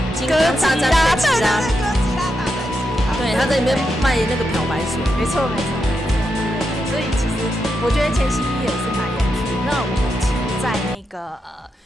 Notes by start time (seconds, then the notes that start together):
Already playing: B1 B2 D#3 F#3 A3 B3 D#4 F#4 A4 B4 F#5 A5 D#6
0.12 B1 F#3 B3 D#4 A4, closed hi-hat, tambourine
0.39 B1 D#3 F#3 A3 B3 D#4 F#4 A4, snare, closed hi-hat, tambourine
0.65 B1 F#3 A3 B3 D#4 A4 F#5, closed hi-hat
0.91 B1 B2 D#3 F#3 A3 B3 D#4 F#4 A4, kick, closed hi-hat
1.17 B1 F#3 B3 D#4 A4, closed hi-hat, tambourine
1.41 B1 F#3 A3 B3 D#4 A4 A5, snare, closed hi-hat, tambourine
1.68 B1 F#3 B3 D#4 F#4 A4, kick, closed hi-hat, tambourine
1.72 A3
1.83 closed hi-hat
1.93 B1 B2 D#3 F#3 A3 B3 B5, kick, closed hi-hat, tambourine
1.97 D#4 F#4 A4
2.09 closed hi-hat
2.19 B1 F#3 B3 D#4 A4, closed hi-hat
2.45 B1 D#3 F#3 A3 B3 D#4 A4, snare, closed hi-hat, tambourine
2.49 F#4
2.59 closed hi-hat
2.70 B1 F#3 A3 B3 D#4 A4, closed hi-hat
2.97 B1 B2 D#3 F#3 A3 B3 D#4 F#4 A4, kick, snare
3.12 snare
3.23 B1 F#3 B3 D#4 A4, tambourine
3.38 snare
3.49 B1 F#3 A3 B3 D#4 F#5, snare, tambourine
3.53 A4
3.75 D#2 F#3 B3 D#4 F#4 A4, snare, tambourine
3.79 A3
3.89 snare
4.00 E1 E2 B2 E3 G3 E5 G5 A5 D6, kick, tambourine, crash
4.04 B3 E4
4.27 E1 G3 B3 E4, closed hi-hat, tambourine
4.52 E1 E3 G3 B3 E4 B5, snare, closed hi-hat, tambourine
4.78 E1 E2 B2 E3 G3 B3 E4, closed hi-hat
5.03 E1 E2 B2 E3 G3 D6, kick, closed hi-hat
5.07 B3 E4
5.30 E1 G3 B3 E4, closed hi-hat, tambourine
5.56 E1 E2 B2 E3 G3 B3 B5, snare, closed hi-hat, tambourine
5.60 E4
5.81 G1 B3 E4 A5, kick, closed hi-hat, tambourine
5.85 E3 G3
5.97 closed hi-hat
6.09 A1 A2 E3 A3 C4 E4 C5 A5 E6, kick, closed hi-hat, tambourine
6.22 closed hi-hat
6.35 A1 A3 C4 E4, closed hi-hat, tambourine
6.61 A1 E3 A3 C4 E4, snare, closed hi-hat, tambourine
6.74 closed hi-hat
6.86 A1 A2 E3 A3 C4 E4, closed hi-hat
7.00 snare
7.12 A1 A2 E3 A3 C4 E4, kick, closed hi-hat
7.38 A1 E3 A3 C4 E4, closed hi-hat, tambourine
7.52 closed hi-hat
7.64 A1 A2 E3 A3 C4 E4 D6, snare, closed hi-hat, tambourine
7.90 A1 E3 A3 C4 E4, kick, closed hi-hat, tambourine
8.03 closed hi-hat
8.15 B1 B2 D#3 F#3 A3 B3 D#4 F#4 A4 B4 F#5 D#6, kick, closed hi-hat, tambourine
8.41 B1 F#3 B3 D#4 A4, closed hi-hat, tambourine
8.64 B1 D#3 F#3 A3 B3 D#6, snare, closed hi-hat, tambourine
8.69 D#4 F#4 A4
8.93 B1 B2 F#3 A3 B3 D#4 A4, closed hi-hat
9.16 B1 B2 D#3 F#3 A3 B3 B5, kick, closed hi-hat
9.21 D#4 F#4 A4
9.45 B1 F#3 B3 D#4 A4, closed hi-hat, tambourine
9.70 B1 B2 F#3 A3 B3 D#4 A4, snare, closed hi-hat, tambourine
9.96 B1 F#3 A3 B3 D#4 F#4 A4, kick, closed hi-hat, tambourine
10.10 closed hi-hat
10.21 B1 B2 D#3 F#3 A3 B3 D#4 F#4 A4 B5, kick, closed hi-hat, tambourine
10.36 closed hi-hat
10.48 B1 F#3 B3 D#4 A4, closed hi-hat, tambourine
10.73 B1 D#3 F#3 A3 B3 D#4 A4 F#5, snare, closed hi-hat, tambourine
10.77 F#4
10.87 closed hi-hat